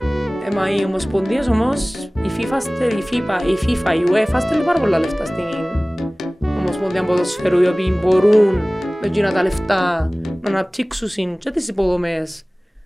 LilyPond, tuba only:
\new Staff \with { instrumentName = "Tuba" } { \clef bass \time 9/8 \key a \major \tempo 4. = 85 d,4 a,,4 d,8 r8 a,,4. | a,,4 e,4 a,,8 r8 e,4. | a,,4 e,4 a,,8 r8 e,4. | d,4 a,,4 d,8 r8 a,,4. |
a,,4 e,4 a,,8 r8 e,4. | }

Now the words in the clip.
Ε, μα οι ομοσπονδίε όμως, η FIFA, η FIFA, η FIFA, η UEFA στέλνει πάρα πολλά λεφτά στην Ομοσπονδία Ποδοσφαίρου, οι οποίοι μπορούν με εκείνα τα λεφτά να αναπτύξουν και τις υποδομές